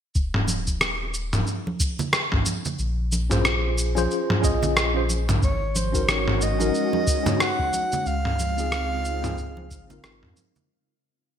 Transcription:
0.15 D#1, kick, cabasa
0.34 mid tom
0.48 high conga, cabasa
0.67 kick, cabasa
0.81 cross-stick, cabasa
1.14 cabasa
1.33 mid tom, high conga, cabasa
1.47 cabasa
1.67 high conga
1.80 kick, cabasa
1.99 low conga, cabasa
2.13 cross-stick, cabasa
2.32 G#1, kick, mid tom
2.46 high conga, cabasa
2.65 low conga, cabasa
2.79 A#1, cabasa
3.12 high conga, cabasa
3.30 C#4 F4 G#4 C5, mid tom, cabasa
3.45 cross-stick, cabasa
3.78 cabasa
3.95 C#4 F4 G#4 C5, high conga, cabasa
4.11 cabasa
4.30 mid tom, high conga
4.42 A#1 C#4 F4 G#4 D#5, kick, cabasa
4.63 low conga, cabasa
4.77 cross-stick, cabasa
4.94 C#4 F4 G#4 C5
5.10 high conga, cabasa
5.29 mid tom, low conga, cabasa
5.42 G#1 G#3 C#4 F#4 C#5, kick, cabasa
5.76 C5, high conga, cabasa
5.92 C#4 D#4 F#4 A#4, kick, cabasa
6.09 C#5, cross-stick, cabasa
6.28 mid tom
6.41 D#5, cabasa
6.59 C#4 D#4 F#4 A#4, high conga, cabasa
6.74 cabasa
6.93 high conga
7.07 kick, cabasa
7.23 C#4 D#4 F#4, mid tom, low conga, cabasa
7.29 C#5
7.40 F#5, cross-stick, cabasa
7.59 C#2, kick
7.73 high conga, cabasa
7.92 low conga, cabasa
8.06 C#2 C#3 G#3 C4 D#4 F4 F5, cabasa
8.25 mid tom
8.39 high conga, cabasa
8.57 C4 D#4 F4 G#4, cabasa
8.72 cross-stick, cabasa
9.05 cabasa
9.22 C4 D#4 F4 G#4, mid tom, high conga, cabasa
9.38 kick, cabasa
9.57 high conga
9.71 G#1, kick, cabasa
9.87 C4 D#4 F4, low conga, cabasa
9.93 A#4
10.04 G#1, cross-stick, cabasa
10.23 F2, mid tom
10.37 high conga, cabasa
10.56 low conga, cabasa

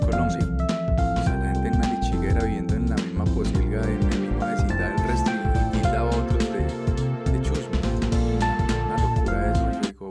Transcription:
Already playing: F3 A#3 D4 G4 A#4 D5
0.02 G1, kick, closed hi-hat
0.11 F1 E3 F3 C4 A4 F5, closed hi-hat
0.41 C2, kick, closed hi-hat
0.59 E5, closed hi-hat
0.69 snare, clap, closed hi-hat
0.88 A1, kick
0.97 A1 F3 C4 E4 A4 F5, kick, open hi-hat
1.16 A#1, snare, closed hi-hat
1.26 C2 G3 C4 F4 A#4 G5, kick, closed hi-hat
1.54 G3 C4 F4 A4, closed hi-hat
1.73 kick, closed hi-hat
1.83 muted fingered electric bass stroke, snare, clap, closed hi-hat
2.02 A#1
2.11 F1 F3 C4 E4 A4, open hi-hat
2.30 kick, closed hi-hat
2.40 closed hi-hat
2.59 muted fingered electric bass stroke
2.69 C2, kick, closed hi-hat
2.87 closed hi-hat
2.97 snare, clap, closed hi-hat
3.16 F2
3.26 G1 F3 C4 E4 C5, kick, open hi-hat
3.45 A1, snare, closed hi-hat
3.54 A#1 D3 G3 A#3 D4 F4 G4 A#4, kick, closed hi-hat
3.83 G3 D4 F4 C5, closed hi-hat
4.02 kick, closed hi-hat
4.12 muted fingered electric bass stroke, snare, clap, closed hi-hat
4.31 A1
4.40 F5, open hi-hat
4.59 G1, kick, closed hi-hat
4.69 F1 F3 A3 E4 F4 A4 C5 A5, closed hi-hat
4.88 muted fingered electric bass stroke
4.98 C2, kick, closed hi-hat
5.16 closed hi-hat
5.26 G5, snare, clap, closed hi-hat
5.45 A1, kick
5.54 A1 A3 E4 F4 D5, kick, open hi-hat
5.73 A#1, snare, closed hi-hat
5.83 C2 C3 A#3 F4 G4 C5 F5, kick, closed hi-hat, tambourine
6.12 A#3 F4 G4 C5, snare, closed hi-hat, tambourine
6.30 kick, closed hi-hat
6.40 muted fingered electric bass stroke, snare, clap, closed hi-hat, tambourine
6.59 D2
6.69 open hi-hat, tambourine
6.87 C2, kick, closed hi-hat
6.97 C3, closed hi-hat, tambourine
7.26 C3, kick, closed hi-hat
7.44 C2, closed hi-hat
7.54 snare, clap, closed hi-hat
7.73 C2, snare
7.83 A1 A#3 F4 G4 C5, snare, open hi-hat
8.02 A1, snare, closed hi-hat
8.11 A#1 D3 A#3 F4 A4 D5, kick, closed hi-hat, crash, tambourine
8.41 A5, snare, closed hi-hat, tambourine
8.59 C2, kick, closed hi-hat
8.69 A#1, snare, clap, closed hi-hat, tambourine
8.98 A#2, kick, open hi-hat, tambourine
9.16 kick, closed hi-hat
9.26 F1 F3 A3 C4 E4 F4 C5 F5, closed hi-hat
9.45 A1
9.54 A3 C4 F4 C5, kick, closed hi-hat, tambourine
9.73 closed hi-hat
9.83 snare, clap, closed hi-hat, tambourine

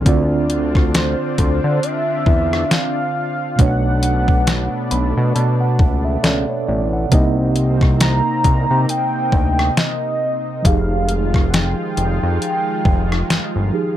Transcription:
0.03 D2 D3 C4 D4 F4, kick, closed hi-hat
0.09 D5
0.50 closed hi-hat
0.75 kick, cross-stick
0.94 C5, snare, closed hi-hat
1.38 D2, kick, closed hi-hat
1.64 D3
1.83 E5, closed hi-hat
2.26 E2, kick
2.53 cross-stick
2.71 F5, snare, closed hi-hat
3.56 B1 B2 A3 B3 D4 F#5, kick, closed hi-hat
3.62 C#5
4.03 closed hi-hat
4.28 kick
4.47 snare, closed hi-hat
4.91 B1 B5, closed hi-hat
5.17 B2
5.35 B2 A5, closed hi-hat
5.61 F#5
5.79 C#2, kick
6.05 E5
6.23 C#2 A4 D5, snare, closed hi-hat
6.49 C#5
6.68 A1 D5
6.93 F#5
7.09 C2 C3 A#3 C4 D#4, kick, closed hi-hat
7.15 D#5
7.56 closed hi-hat
7.81 kick, cross-stick
8.00 A#5, snare, closed hi-hat
8.44 C2, kick, closed hi-hat
8.71 C3
8.89 G5, closed hi-hat
9.32 D2, kick
9.59 cross-stick
9.77 D#5, snare, closed hi-hat
10.62 F1 D#3 F3 G#3 D#4 F4 G4 F5, kick, closed hi-hat
10.68 G#4
11.09 closed hi-hat
11.34 kick, cross-stick
11.49 F#5
11.54 G5, snare, closed hi-hat
11.97 F1, closed hi-hat
12.23 F2
12.42 closed hi-hat
12.85 F1, kick
13.12 cross-stick
13.30 G1, snare, closed hi-hat
13.56 G1
13.72 F3 D#4 G4 G#4

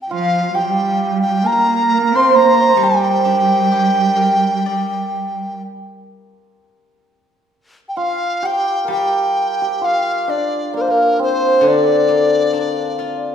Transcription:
0.02 G5
0.09 F3 F4 F5
0.54 G3 G4 G5
1.22 G5
1.44 A#3 A#4 A#5
1.53 A#4
1.59 A#4
1.67 A#4
1.75 A#4
1.82 A#4
1.91 A#4
1.98 A#4
2.12 C4 C5 C6
2.22 C5
2.31 C5
2.35 A#3 C5 A#5
2.45 C5
2.51 C5
2.60 C5
2.69 C5
2.77 G3 A#4
2.83 G4 G5
3.25 D4
3.72 G4
4.16 A#4
4.66 D5
7.89 G5
7.97 F4 F5
8.43 G4 G5
8.85 G3 A#4
8.90 G4 G5
9.62 G4
9.81 F4 F5
10.28 D4 D5
10.74 A#3 A#4
10.81 C5
10.88 A#3 A#4
11.19 C4 C5
11.61 D3 D4
11.68 D5
12.08 A#3
12.53 D4
12.99 F4

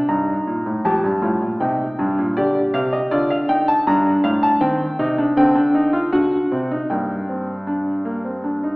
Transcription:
0.09 G2 D#4 A#5
0.47 A#2
0.66 A2
0.85 F2 G4 A5
1.04 G2
1.22 A2 F4
1.42 A#2
1.60 C3 D#4 G5
1.99 G2 D4
2.19 A#2
2.37 D3 G4 D5
2.74 C3 F5
2.93 D#5
3.11 D3 F4 D5
3.30 F5
3.49 D#4 G5
3.68 A5
3.87 G2 D4 A#5
4.24 A2 F5
4.43 A5
4.61 D#3 C4 G5
4.99 C3 D#4
5.18 D4
5.37 D3 C4 G5
5.56 D4
5.75 D#4
5.93 F4
6.12 D3 F#4 F#5
6.52 C3 C4
6.71 D#4
6.90 G2 A#3 G5
7.29 C4
7.67 D4
8.05 A#3
8.25 C4
8.44 D4
8.64 D#4

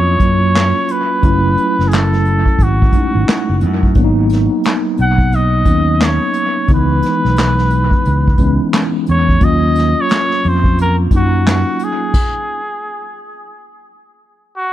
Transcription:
Already playing: F2 F#3 A#3 C#4 E4 F4 C#5
0.20 F#2 F#3 A#3 C#4 F4, kick, closed hi-hat
0.56 snare, clap, closed hi-hat
0.88 B4, closed hi-hat
1.23 F#1 F#3 A3 C#4 E4, kick, closed hi-hat
1.57 closed hi-hat
1.79 F#1, snare
1.88 G#4, closed hi-hat
1.94 A4, snare, clap
2.13 snare
2.25 closed hi-hat
2.46 kick
2.59 G#1, kick, closed hi-hat
2.63 F#4
2.82 kick
2.92 G#3 A3 C#4 D#4, muted fingered electric bass stroke, kick, closed hi-hat
3.15 G#1
3.28 muted fingered electric bass stroke, snare, clap, closed hi-hat
3.49 F#1
3.61 F#2, closed hi-hat
3.83 kick
3.95 G#1 F#3 A#3 B3 D4, kick, closed hi-hat
4.04 D#4
4.30 snare, closed hi-hat
4.64 snare, clap, closed hi-hat
4.97 B1 F#5, closed hi-hat
5.18 kick
5.32 D#5, closed hi-hat
5.65 D#2 F#3 A#3 B3 C#4, kick, closed hi-hat
6.01 C#5, snare, clap, closed hi-hat
6.34 closed hi-hat
6.68 C#2 D#3 G#3 B3 D#4, kick, closed hi-hat
6.74 E3 B4
7.02 snare, closed hi-hat
7.25 B1, snare
7.36 snare, clap, closed hi-hat
7.58 snare
7.70 closed hi-hat
7.91 kick
8.05 C#2, closed hi-hat
8.28 kick
8.38 C#2 E3 G#3 B3 C#4, kick, closed hi-hat
8.73 snare, clap, closed hi-hat
9.07 E2 C#5, closed hi-hat
9.29 kick
9.40 D#2 F#3 A#3 C#4 F4 D#5, kick, closed hi-hat
9.75 snare, closed hi-hat
10.01 C#5
10.09 snare, clap, closed hi-hat
10.31 snare
10.44 F2, open hi-hat
10.49 C5
10.64 kick
10.78 A#4, closed hi-hat
11.11 F#2 F#3 A#3 C#4 D#4, kick, closed hi-hat
11.16 F#4
11.47 F#4, snare, clap, closed hi-hat
11.79 closed hi-hat
11.84 G#4
12.14 kick, crash
14.56 F#4

